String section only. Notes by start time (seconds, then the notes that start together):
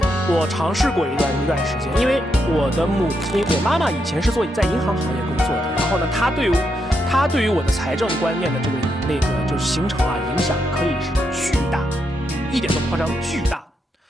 0.02 F#3 G#3 A#3
2.33 D4
4.63 F#3 D#4
6.92 C3 A3 F4
9.23 F#3 D#4
11.53 A#3 C#4